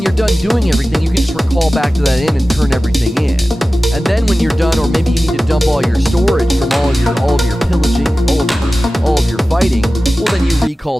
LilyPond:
<<
  \new Staff \with { instrumentName = "Synth arpeggio sound" } { \time 4/4 \key bes \minor \tempo 4 = 135 bes16 f'16 bes'16 r8 des'16 bes16 bes16 bes'16 f'16 des'16 f'16 r16 des'16 r16 bes16 | bes16 f'16 bes'16 r8 des'16 bes16 bes16 bes'16 f'16 des'16 f'16 r16 des'16 r16 bes16 | bes16 f'16 bes'16 r8 des'16 bes16 bes16 bes'16 f'16 bes16 ces'16 r16 ces'16 r16 f'16 | bes16 f'16 bes'16 r8 des'16 bes16 bes16 bes'16 f'16 des'16 f'16 r16 des'16 r16 bes16 |
bes16 f'16 bes'16 r8 des'16 bes16 bes16 bes'16 f'16 des'16 f'16 r16 des'16 r16 bes16 | bes16 f'16 bes'16 r8 des'16 bes16 bes16 bes'16 f'16 des'16 f'16 r16 des'16 r16 bes16 | }
  \new Staff \with { instrumentName = "Ambient pad" } { \clef bass \time 4/4 \key bes \minor <bes, f>1~ | <bes, f>1~ | <bes, f>1~ | <bes, f>1~ |
<bes, f>1~ | <bes, f>1 | }
  \new Staff \with { instrumentName = "Sub bass" } { \clef bass \time 4/4 \key bes \minor r16 bes,,16 bes,,16 r8 bes,,16 bes,,16 bes,,16 r16 bes,,16 bes,,16 r8 bes,,16 bes,,16 r16 | r16 bes,,16 bes,,16 r8 bes,,16 bes,,16 bes,,16 r16 bes,,16 bes,,16 r8 bes,,16 bes,,16 r16 | r16 bes,,16 bes,,16 r8 bes,,16 bes,,16 bes,,16 r16 bes,,16 bes,,16 r8 bes,,16 bes,,16 r16 | r16 bes,,16 bes,,16 r8 bes,,16 bes,,16 bes,,16 r16 bes,,16 bes,,16 r8 bes,,16 bes,,16 r16 |
r16 bes,,16 bes,,16 r8 bes,,16 bes,,16 bes,,16 r16 bes,,16 bes,,16 r8 bes,,16 bes,,16 r16 | r16 bes,,16 bes,,16 r8 bes,,16 bes,,16 bes,,16 r16 bes,,16 bes,,16 r8 bes,,16 bes,,16 r16 | }
  \new DrumStaff \with { instrumentName = "Drums" } \drummode { \time 4/4 <hh bd>16 hh16 hho16 hh16 <hh bd>16 hh16 hho16 hh16 <hh bd>16 hh16 hho16 hh16 <hh bd>16 hh16 hho16 hh16 | <hh bd>16 hh16 hho16 hh16 <hh bd>16 hh16 <hho bd>16 hh16 <hh bd>16 hh16 hho16 hh16 <hh bd>16 hh16 hho16 hh16 | <hh bd>16 hh16 hho16 hh16 <hh bd>16 hh16 hho16 hh16 <hh bd>16 hh16 <hho bd>16 hh16 <hh bd>16 hh16 hho16 hh16 | <hh bd>16 hh16 hho16 hh16 <hh bd>16 hh16 <hho bd>16 hh16 <hh bd>16 hh16 hho16 hh16 <hc hh bd>16 hh16 hho16 hh16 |
<hh bd>16 hh16 hho16 hh16 <hh bd>16 hh16 hho16 hh16 <hh bd>16 hh16 hho16 hh16 <hc hh bd>16 hh16 hho16 hh16 | <hh bd>16 hh16 hho16 hh16 <hh bd>16 hh16 <hho bd>16 hh16 <hh bd>16 hh16 hho16 hh16 <hc hh bd>16 hh16 hho16 hh16 | }
>>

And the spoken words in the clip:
you're done doing everything, you can just recall back to that inn and turn everything in. And then when you're done, or maybe you need to dump all your storage from all of your all of your pillaging and all of your all of your fighting, well then you recall